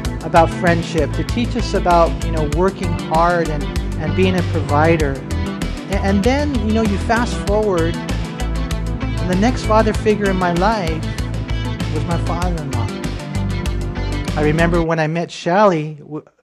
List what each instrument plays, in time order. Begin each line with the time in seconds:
Already playing: supersaw synth C3 E3 A3 B3 E4
0.05 analog synth bass A1, overdriven electric guitar A3, synth arpeggio sound B3, kick, closed hi-hat
0.21 synth arpeggio sound C4, closed hi-hat
0.36 analog synth bass A1, synth arpeggio sound A3, overdriven electric guitar E4, closed hi-hat
0.52 overdriven electric guitar A3, synth arpeggio sound B3, closed hi-hat
0.67 analog synth bass A1, synth arpeggio sound C4, overdriven electric guitar A4, snare, closed hi-hat
0.83 synth arpeggio sound A3, closed hi-hat
0.98 analog synth bass A1, synth arpeggio sound B3, overdriven electric guitar E4, kick, closed hi-hat
1.13 overdriven electric guitar A3, synth arpeggio sound C4, closed hi-hat
1.29 analog synth bass A1, synth arpeggio sound A3, overdriven electric guitar A3, kick, closed hi-hat
1.44 synth arpeggio sound B3, snare, closed hi-hat
1.59 analog synth bass A1, synth arpeggio sound C4, overdriven electric guitar E4, kick
1.75 synth arpeggio sound A3, overdriven electric guitar A3, closed hi-hat
1.91 analog synth bass A1, synth arpeggio sound B3, overdriven electric guitar A4, snare, closed hi-hat
2.06 synth arpeggio sound C4, closed hi-hat
2.22 analog synth bass A1, synth arpeggio sound A3, overdriven electric guitar E4, closed hi-hat
2.37 overdriven electric guitar A3, synth arpeggio sound B3, closed hi-hat
2.52 analog synth bass G1, supersaw synth D3 F3 G3 F4, overdriven electric guitar G3, synth arpeggio sound D4, kick, closed hi-hat
2.68 synth arpeggio sound G3, closed hi-hat
2.83 analog synth bass G1, synth arpeggio sound B3, overdriven electric guitar D4, closed hi-hat
2.99 overdriven electric guitar G3, synth arpeggio sound D4, closed hi-hat
3.14 analog synth bass G1, synth arpeggio sound G3, overdriven electric guitar G4, snare, closed hi-hat
3.30 synth arpeggio sound B3, closed hi-hat
3.45 analog synth bass G1, synth arpeggio sound D4, overdriven electric guitar D4, closed hi-hat
3.61 synth arpeggio sound G3, overdriven electric guitar G3, closed hi-hat
3.76 analog synth bass G1, overdriven electric guitar G3, synth arpeggio sound B3, kick, closed hi-hat
3.92 synth arpeggio sound D4, closed hi-hat
4.07 analog synth bass G1, synth arpeggio sound G3, overdriven electric guitar D4
4.23 overdriven electric guitar G3, synth arpeggio sound B3, closed hi-hat
4.38 analog synth bass G1, synth arpeggio sound D4, overdriven electric guitar G4, snare, closed hi-hat
4.54 synth arpeggio sound G3, closed hi-hat
4.69 analog synth bass G1, synth arpeggio sound B3, overdriven electric guitar D4, closed hi-hat
4.84 overdriven electric guitar G3, synth arpeggio sound D4, closed hi-hat
5.00 analog synth bass E1, overdriven electric guitar E3, supersaw synth E3 E4, synth arpeggio sound G3, kick, closed hi-hat
5.15 synth arpeggio sound B3, closed hi-hat
5.31 analog synth bass E1, overdriven electric guitar B3, synth arpeggio sound D4, closed hi-hat
5.46 overdriven electric guitar E3, synth arpeggio sound G3, closed hi-hat
5.62 analog synth bass E1, synth arpeggio sound B3, overdriven electric guitar E4, snare, closed hi-hat
5.77 synth arpeggio sound D4, closed hi-hat
5.93 analog synth bass E1, synth arpeggio sound G3, overdriven electric guitar B3, kick, closed hi-hat
6.08 overdriven electric guitar E3, synth arpeggio sound B3, closed hi-hat
6.23 analog synth bass E1, overdriven electric guitar E3, synth arpeggio sound D4, kick, closed hi-hat
6.39 synth arpeggio sound G3, snare, closed hi-hat
6.54 analog synth bass E1, overdriven electric guitar E3, synth arpeggio sound B3, kick, closed hi-hat
6.70 synth arpeggio sound D4, overdriven electric guitar E4, closed hi-hat
6.85 analog synth bass E1, overdriven electric guitar E3, synth arpeggio sound G3, snare, closed hi-hat
7.01 synth arpeggio sound B3, closed hi-hat
7.16 analog synth bass B1, overdriven electric guitar E3, synth arpeggio sound D4, closed hi-hat
7.32 overdriven electric guitar E3, synth arpeggio sound G3, closed hi-hat
7.47 analog synth bass A1, supersaw synth C3 A3, overdriven electric guitar A3, synth arpeggio sound B3, kick, closed hi-hat
7.63 synth arpeggio sound C4, closed hi-hat
7.78 analog synth bass A1, synth arpeggio sound A3, overdriven electric guitar E4, closed hi-hat
7.94 overdriven electric guitar A3, synth arpeggio sound B3, closed hi-hat
8.09 analog synth bass A1, synth arpeggio sound C4, overdriven electric guitar A4, snare, closed hi-hat
8.25 synth arpeggio sound A3, closed hi-hat
8.40 analog synth bass A1, synth arpeggio sound B3, overdriven electric guitar E4, closed hi-hat
8.56 overdriven electric guitar A3, synth arpeggio sound C4, closed hi-hat
8.71 analog synth bass A1, synth arpeggio sound A3, overdriven electric guitar A3, kick, closed hi-hat
8.87 synth arpeggio sound B3, closed hi-hat
9.02 analog synth bass A1, synth arpeggio sound C4, overdriven electric guitar E4
9.17 synth arpeggio sound A3, overdriven electric guitar A3, closed hi-hat
9.33 analog synth bass A1, synth arpeggio sound B3, overdriven electric guitar A4, snare, closed hi-hat
9.49 synth arpeggio sound C4, closed hi-hat
9.64 analog synth bass A1, synth arpeggio sound A3, overdriven electric guitar E4, closed hi-hat
9.79 overdriven electric guitar A3, synth arpeggio sound B3, closed hi-hat
9.95 analog synth bass A1, overdriven electric guitar A3, synth arpeggio sound C4, kick, closed hi-hat
10.10 synth arpeggio sound A3, closed hi-hat
10.26 analog synth bass A1, synth arpeggio sound B3, overdriven electric guitar E4, closed hi-hat
10.41 overdriven electric guitar A3, synth arpeggio sound C4, closed hi-hat
10.56 analog synth bass A1, synth arpeggio sound A3, overdriven electric guitar A4, snare, closed hi-hat
10.72 synth arpeggio sound B3, closed hi-hat
10.87 analog synth bass A1, synth arpeggio sound C4, overdriven electric guitar E4, kick, closed hi-hat
11.03 synth arpeggio sound A3, overdriven electric guitar A3, closed hi-hat
11.18 analog synth bass A1, overdriven electric guitar A3, synth arpeggio sound B3, kick, closed hi-hat
11.34 synth arpeggio sound C4, snare, closed hi-hat
11.49 analog synth bass A1, synth arpeggio sound A3, overdriven electric guitar E4, kick
11.65 overdriven electric guitar A3, synth arpeggio sound B3, closed hi-hat
11.80 analog synth bass A1, synth arpeggio sound C4, overdriven electric guitar A4, snare, closed hi-hat
11.96 synth arpeggio sound A3, closed hi-hat
12.11 analog synth bass A1, synth arpeggio sound B3, overdriven electric guitar E4, closed hi-hat
12.26 overdriven electric guitar A3, synth arpeggio sound C4, closed hi-hat
12.42 analog synth bass G1, supersaw synth D3 F3 G3 B3 F4, synth arpeggio sound G3, overdriven electric guitar G3, kick, closed hi-hat
12.58 synth arpeggio sound B3, closed hi-hat
12.73 analog synth bass G1, overdriven electric guitar D4, synth arpeggio sound D4, closed hi-hat
12.88 synth arpeggio sound G3, overdriven electric guitar G3, closed hi-hat
13.04 analog synth bass G1, synth arpeggio sound B3, overdriven electric guitar G4, snare, closed hi-hat
13.19 synth arpeggio sound D4, closed hi-hat
13.35 analog synth bass G1, synth arpeggio sound G3, overdriven electric guitar D4, closed hi-hat
13.50 overdriven electric guitar G3, synth arpeggio sound B3, closed hi-hat
13.66 analog synth bass G1, overdriven electric guitar G3, synth arpeggio sound D4, kick, closed hi-hat
13.81 synth arpeggio sound G3, closed hi-hat
13.97 analog synth bass G1, synth arpeggio sound B3, overdriven electric guitar D4
14.12 overdriven electric guitar G3, synth arpeggio sound D4, closed hi-hat
14.28 analog synth bass G1, synth arpeggio sound G3, overdriven electric guitar G4, snare, closed hi-hat
14.43 synth arpeggio sound B3, closed hi-hat
14.58 analog synth bass G1, synth arpeggio sound D4, overdriven electric guitar D4, closed hi-hat
14.74 synth arpeggio sound G3, overdriven electric guitar G3, closed hi-hat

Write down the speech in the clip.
about friendship, to teach us about, you know, working hard and, and being a provider. And then, you know, you fast forward, uh, and the next father figure in my life was my father in law. I remember when I met Shelly,